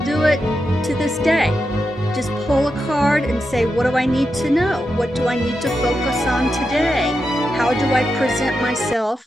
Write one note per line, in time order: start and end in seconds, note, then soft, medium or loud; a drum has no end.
0.00 0.12 F#2 medium
0.00 0.41 F#2 medium
0.00 0.12 A#3 medium
0.00 0.23 A#3 soft
0.00 0.13 F#4 soft
0.00 2.13 F#4 soft
0.00 0.43 A#4 medium
0.00 0.12 C#5 soft
0.07 0.43 C#4 soft
0.13 0.24 F#1 medium
0.13 0.22 F#2 medium
0.13 0.40 A#3 soft
0.13 0.40 F#4 soft
0.13 0.40 C#5 medium
0.24 0.43 A#3 soft
0.40 0.49 F#1 medium
0.40 0.48 F#2 medium
0.40 1.47 F#2 medium
0.40 1.15 F#2 soft
0.40 0.65 A3 medium
0.40 0.65 D#4 soft
0.40 0.65 B4 medium
0.58 1.27 B3 soft
0.66 0.75 F#1 medium
0.66 0.74 F#2 medium
0.66 0.92 A3 soft
0.66 0.91 D#4 soft
0.66 0.90 B4 soft
0.76 1.47 A4 soft
0.91 1.00 F#1 medium
0.91 1.01 F#2 medium
0.91 1.17 A3 soft
0.91 1.17 D#4 medium
0.91 1.16 B4 soft
0.91 1.47 B4 soft
1.11 2.51 D#4 soft
1.17 1.27 F#1 medium
1.17 1.27 F#2 medium
1.17 1.44 A3 medium
1.17 1.44 D#4 soft
1.17 1.44 B4 medium
1.43 1.52 G#1 medium
1.43 2.51 G#2 medium
1.43 1.53 G#2 medium
1.43 1.70 G#3 medium
1.43 1.69 F#4 medium
1.43 1.69 C5 soft
1.62 2.30 C4 soft
1.70 1.79 G#1 medium
1.70 1.79 G#2 soft
1.70 1.95 G#3 soft
1.70 1.96 F#4 soft
1.70 1.96 C5 soft
1.80 2.82 G#4 soft
1.96 2.05 G#1 soft
1.96 2.05 G#2 soft
1.96 2.20 G#3 soft
1.96 2.22 F#4 soft
1.96 2.22 C5 soft
1.96 2.51 C5 soft
2.22 2.31 G#1 soft
2.22 2.31 G#2 soft
2.22 2.47 G#3 soft
2.22 2.48 F#4 soft
2.22 2.48 C5 soft
2.31 2.50 C4 soft
2.47 2.56 C#2 soft
2.47 3.56 C#3 medium
2.47 2.71 G#3 soft
2.47 2.72 E4 soft
2.47 2.73 C#5 soft
2.65 3.34 C#4 soft
2.73 2.82 C#2 soft
2.73 2.83 C#2 soft
2.73 2.98 G#3 soft
2.73 3.00 E4 soft
2.73 3.00 C#5 soft
2.99 3.07 C#2 soft
2.99 3.08 C#2 soft
2.99 3.24 G#3 soft
2.99 3.27 E4 soft
2.99 3.56 C#5 soft
2.99 3.26 C#5 soft
3.18 3.70 E4 soft
3.25 3.34 C#2 soft
3.25 3.51 G#3 soft
3.25 3.53 E4 soft
3.25 3.53 C#5 soft
3.36 3.56 C#4 soft
3.52 3.61 E1 soft
3.52 3.61 E2 soft
3.52 5.69 E3 soft
3.52 3.78 G#3 soft
3.52 3.80 E4 soft
3.52 3.79 B4 soft
3.72 4.41 E4 soft
3.79 3.87 E1 soft
3.79 3.88 E2 soft
3.79 4.04 G#3 soft
3.79 4.06 E4 soft
3.79 4.06 B4 soft
3.89 4.94 B4 soft
4.05 4.15 E1 soft
4.05 4.15 E2 soft
4.05 4.31 G#3 soft
4.05 4.33 E4 soft
4.05 4.33 B4 soft
4.05 5.13 E5 soft
4.24 5.30 G#4 soft
4.33 4.42 E1 soft
4.33 4.41 E2 soft
4.33 4.59 G#3 soft
4.33 4.60 E4 soft
4.33 4.60 B4 soft
4.60 4.68 E1 soft
4.60 4.68 E2 soft
4.60 4.85 G#3 soft
4.60 5.53 B3 soft
4.60 4.85 E4 soft
4.60 4.87 B4 soft
4.78 5.49 E4 soft
4.86 4.96 E1 soft
4.86 4.95 E2 soft
4.86 5.12 G#3 soft
4.86 5.12 E4 soft
4.86 5.13 B4 soft
4.96 7.76 B4 soft
5.13 5.22 E1 soft
5.13 5.21 E2 soft
5.13 5.40 G#3 soft
5.13 5.38 E4 soft
5.13 5.39 B4 soft
5.13 5.69 E5 soft
5.13 5.64 E5 medium
5.31 5.69 G#4 soft
5.39 5.49 E1 soft
5.39 5.48 E2 soft
5.39 5.66 G#3 soft
5.39 5.66 E4 soft
5.39 5.66 B4 soft
5.50 7.67 B2 soft
5.50 5.69 E4 soft
5.54 7.70 B3 soft
5.59 7.72 D4 soft
5.63 6.40 B2 medium
5.63 5.91 D3 soft
5.63 5.91 D4 soft
5.63 8.93 F#4 soft
5.63 5.91 F#4 soft
5.63 5.91 B4 soft
5.63 triangle soft
5.68 6.13 B1 soft
5.68 6.19 F#5 medium
5.92 6.19 F#3 soft
5.92 6.19 B3 soft
5.92 6.69 E4 soft
5.92 6.19 F#4 soft
5.92 6.19 D5 soft
6.18 6.65 B1 soft
6.18 6.45 D3 soft
6.18 6.44 D4 soft
6.18 6.45 D4 soft
6.18 6.45 B4 soft
6.18 6.71 G#5 medium
6.44 6.70 F#3 soft
6.44 6.70 B3 soft
6.44 6.71 F#4 soft
6.44 6.71 D5 soft
6.69 7.17 B1 soft
6.69 6.94 D3 soft
6.69 6.94 D4 soft
6.69 7.22 D4 soft
6.69 6.95 D4 soft
6.69 6.95 B4 soft
6.69 7.23 F#5 medium
6.96 7.22 F#3 soft
6.96 7.22 B3 soft
6.96 7.22 F#4 soft
6.96 7.22 D5 soft
7.20 7.68 B1 soft
7.20 7.47 D3 soft
7.20 7.47 D4 soft
7.20 7.48 D4 soft
7.20 7.74 E4 soft
7.20 7.47 B4 soft
7.20 7.39 B5 medium
7.41 7.57 A5 medium
7.47 7.72 F#3 soft
7.47 7.73 B3 soft
7.47 7.74 F#4 soft
7.47 7.74 D5 soft
7.56 8.93 G#2 soft
7.56 7.73 G#5 medium
7.61 8.93 C4 soft
7.65 8.93 D#4 soft
7.70 7.98 F#3 soft
7.70 7.98 D#4 soft
7.70 8.93 G#4 soft
7.70 7.97 G#4 soft
7.70 7.97 C5 soft
7.70 8.25 F#5 medium
7.74 8.20 G#1 medium
7.74 7.99 D#4 soft
7.99 8.25 G#3 soft
7.99 8.25 C4 soft
7.99 8.26 F#4 soft
7.99 8.76 A#4 soft
7.99 8.26 D#5 soft
8.25 8.71 G#1 soft
8.25 8.52 F#3 soft
8.25 8.52 D#4 soft
8.25 8.51 G#4 soft
8.25 8.51 C5 soft
8.25 8.51 F5 medium
8.51 8.77 G#3 soft
8.51 8.78 C4 soft
8.51 8.77 F#4 soft
8.51 8.93 D#5 medium
8.51 8.77 D#5 soft
8.77 8.93 G#1 soft
8.77 8.93 F#3 soft
8.77 8.93 D#4 soft
8.77 8.93 G#4 soft
8.77 8.93 C5 soft